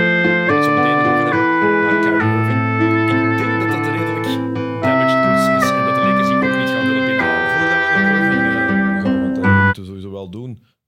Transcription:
Already playing: F3 A3 C5
0.24 A3 F4
0.49 D3 D5
0.77 B3
1.04 B3 F4
1.32 E3 B4
1.61 G#3
1.91 G#3 E4
2.12 B4
2.19 A2 A4
2.50 C4
2.80 E4
3.10 C4
3.39 E3
3.68 D3
3.97 E3
4.26 C4
4.55 E3
4.83 C3 E5
5.23 G3
5.62 C4 D5
6.01 G3
6.42 G4 C5
6.81 C4
7.20 E2 G4
7.58 E3
7.95 G3
8.31 C4
8.68 G3
9.05 C4
9.43 G2 B4

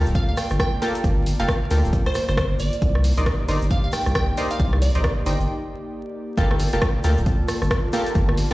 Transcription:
Already playing: A#3 F4 A4 D5
0.06 D1, shaker
0.15 F5, kick, closed hi-hat, shaker
0.29 F5
0.37 G5, cross-stick, open hi-hat, shaker
0.50 G1, cross-stick, shaker
0.59 G5, kick, cross-stick, closed hi-hat, shaker
0.82 A#3 F4 G4 A4, open hi-hat, shaker
0.95 closed hi-hat, shaker
1.04 G1, kick, cross-stick, closed hi-hat, shaker
1.26 open hi-hat, shaker
1.40 F1 A#3 F4 G4 A4 F5, closed hi-hat, shaker
1.48 kick, cross-stick, closed hi-hat, shaker
1.71 D2 A#3 F4 G4 A4, open hi-hat, shaker
1.84 D1, shaker
1.93 kick, closed hi-hat, shaker
2.06 C5, cross-stick, closed hi-hat
2.14 cross-stick, open hi-hat, shaker
2.29 G1 C5, cross-stick, closed hi-hat, shaker
2.37 C5, kick, cross-stick, closed hi-hat, shaker
2.59 G1 D5, open hi-hat, shaker
2.73 closed hi-hat, shaker
2.82 C2 D#4 G4, kick, closed hi-hat, shaker
2.95 cross-stick
3.04 open hi-hat, shaker
3.17 A#1 D#4 A#4 C5 D5, closed hi-hat, shaker
3.26 kick, cross-stick, closed hi-hat, shaker
3.48 G1 D#4 A#4 C5 D5, open hi-hat, shaker
3.62 G1, shaker
3.71 F5, kick, closed hi-hat, shaker
3.84 F5
3.92 G5, cross-stick, open hi-hat, shaker
4.06 C2, cross-stick, shaker
4.15 G5, kick, cross-stick, closed hi-hat, shaker
4.37 D#4 A#4 C5 D5, open hi-hat, shaker
4.50 F5, closed hi-hat, shaker
4.59 C2 F5, kick, cross-stick, closed hi-hat, shaker
4.73 cross-stick
4.82 D5, open hi-hat, shaker
4.95 A#1 D#4 A#4 C5 D5, closed hi-hat, shaker
5.04 kick, cross-stick, closed hi-hat, shaker
5.26 G1 D#4 A#4 C5 D5 G5, open hi-hat, shaker
5.40 G1, shaker
6.37 G1 A#3 F4 G4 A4 D5, kick, closed hi-hat, shaker
6.51 A#3, cross-stick
6.56 A5, shaker
6.60 open hi-hat
6.73 F1 A#3 F4 G4 A4, closed hi-hat, shaker
6.82 kick, cross-stick, closed hi-hat
7.04 D2 A#3 F4 G4 A4, open hi-hat, shaker
7.18 D1, shaker
7.26 kick, closed hi-hat, shaker
7.48 cross-stick, open hi-hat, shaker
7.62 G1, cross-stick, shaker
7.71 kick, cross-stick, closed hi-hat, shaker
7.93 A#3 F4 G4 A4, open hi-hat, shaker
8.06 closed hi-hat, shaker
8.15 G1 G4, kick, cross-stick, closed hi-hat, shaker
8.29 cross-stick
8.37 open hi-hat, shaker

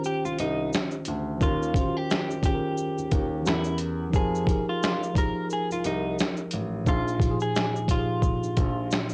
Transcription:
Already playing: D#3 C#4 F4 G4 C5
0.04 G4, shaker
0.25 C2 F4, shaker
0.39 C2 D#4, closed hi-hat, shaker
0.73 finger snap, snare, shaker
0.91 shaker
1.05 D2, closed hi-hat, shaker
1.37 D#2 D#3 C#4 F4, kick, shaker
1.42 F4 G4 A#4
1.62 shaker
1.73 D#3 C#4 F4, kick, closed hi-hat, shaker
1.77 F#4 C5
1.84 G4
1.97 G4
2.10 finger snap, snare, shaker
2.30 shaker
2.42 D#3 C#4 F4 G4, kick, closed hi-hat, shaker
2.46 G4 G#4
2.55 A#4
2.77 shaker
2.98 D#2, shaker
3.11 D#2, kick, closed hi-hat, shaker
3.42 E3 C#4, shaker
3.46 E2 E4 G4 A#4, finger snap, snare
3.64 shaker
3.78 closed hi-hat, shaker
4.10 F3 D#4 G4, kick, shaker
4.14 F2 G#4 A#4
4.35 shaker
4.45 F3 D#4 G4, kick, closed hi-hat, shaker
4.49 G#4 A#4
4.69 F4
4.83 finger snap, snare, shaker
5.03 shaker
5.14 F3 D#4 G4, kick, closed hi-hat, shaker
5.18 G#4 A#4
5.50 G#4, shaker
5.70 C2 F4, shaker
5.84 C2 D#4, closed hi-hat, shaker
6.19 finger snap, snare, shaker
6.37 shaker
6.51 A1, closed hi-hat, shaker
6.84 A#1 A#2 F3 D#4, kick, shaker
6.88 F4 G#4
7.08 shaker
7.18 A#2 F3, kick, closed hi-hat, shaker
7.22 D#4 G4
7.31 G#4
7.40 G#4, shaker
7.56 finger snap, snare, shaker
7.76 shaker
7.86 A#2 F3, kick, closed hi-hat, shaker
7.90 D#4 F4 G4
7.99 G#4
8.22 kick, shaker
8.43 A#1, shaker
8.57 A#1, kick, closed hi-hat, shaker
8.91 finger snap, snare, shaker
9.09 shaker

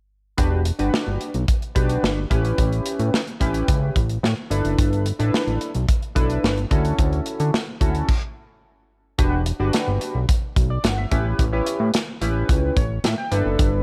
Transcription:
0.38 E1 D4 F#4 G4 B4, kick, closed hi-hat
0.65 closed hi-hat
0.79 G1 D4 F#4 G4 B4, closed hi-hat
0.94 snare
1.07 G1
1.21 closed hi-hat
1.34 B1, closed hi-hat
1.48 kick, closed hi-hat
1.62 closed hi-hat
1.75 B1 D4 F#4 G4 B4, kick, closed hi-hat
1.89 closed hi-hat
2.03 G1, snare
2.30 A1 C#4 E4 G4 B4, kick, closed hi-hat
2.45 closed hi-hat
2.58 A1, kick, closed hi-hat
2.73 closed hi-hat
2.86 closed hi-hat
2.99 A2, closed hi-hat
3.14 snare
3.27 closed hi-hat
3.40 A1 C#4 E4 G4 B4, kick, closed hi-hat
3.54 closed hi-hat
3.68 C#2, kick, closed hi-hat
3.96 A1, kick, closed hi-hat
4.09 closed hi-hat
4.23 A2, snare
4.50 G1 D4 E4 A4 B4, closed hi-hat
4.65 F#1, closed hi-hat
4.78 G1, kick, closed hi-hat
4.93 closed hi-hat
5.06 closed hi-hat
5.19 A1 D4 E4 A4 B4, closed hi-hat
5.34 snare
5.47 A1, closed hi-hat
5.61 closed hi-hat
5.75 B1, closed hi-hat
5.89 kick, closed hi-hat
6.03 closed hi-hat
6.15 B1 D4 E4 A4 B4, kick, closed hi-hat
6.30 closed hi-hat
6.43 G1, snare
6.58 closed hi-hat
6.70 D2 C#4 E4 F#4 A4, kick, closed hi-hat
6.85 closed hi-hat
6.99 D2, kick, closed hi-hat
7.13 closed hi-hat
7.26 closed hi-hat
7.40 D3, closed hi-hat
7.54 snare
7.81 D2 C#4 E4 F#4 A4, kick, closed hi-hat
7.95 closed hi-hat
8.09 kick, crash
9.18 E1 D4 F#4 G4 B4, kick, closed hi-hat
9.46 closed hi-hat
9.60 G1 D4 F#4 G4 B4
9.73 snare, closed hi-hat
9.88 G1
10.01 closed hi-hat
10.15 B1
10.29 kick, closed hi-hat
10.56 B1, kick, closed hi-hat
10.70 D5
10.84 G1 F#5, snare, closed hi-hat
10.98 E5
11.11 A1 C#4 E4 G4 B4, kick, closed hi-hat
11.39 A1, kick, closed hi-hat
11.53 C#4 E4 G4 B4
11.66 closed hi-hat
11.80 A2
11.94 snare, closed hi-hat
12.21 A1 C#4 E4 G4 B4, closed hi-hat
12.49 C#2, kick, closed hi-hat
12.77 A1 C#5, kick, closed hi-hat
13.04 A2 E5, snare, closed hi-hat
13.18 G5
13.31 G1 D4 E4 A4 B4, closed hi-hat
13.45 F#1
13.59 G1, kick, closed hi-hat

